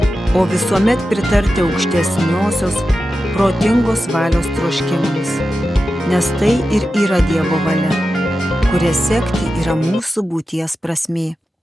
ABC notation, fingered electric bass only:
X:1
M:6/8
L:1/16
Q:3/8=84
K:Gblyd
V:1 name="Fingered electric bass" clef=bass
z B,,,2 A,,3 B,,,2 z2 B,,, z | G,,,2 G,,2 G,,4- G,, G,,,2 A,,, | B,,, D,,3 B,,,3 B,,,2 z3 | D,,2 D,2 D,4- D, D,,2 F,, |
D,, F,,3 D,,3 D,,2 z3 | G,,2 G,2 G,4- G, G,,2 C,, | B,,, D,,3 B,,,3 B,,,2 z3 |]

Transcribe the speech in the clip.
o visuomet pritarti aukštesniosios, protingos valios troškimams, nes tai ir yra Dievo valia, kuria sekti yra mūsų būties prasmė.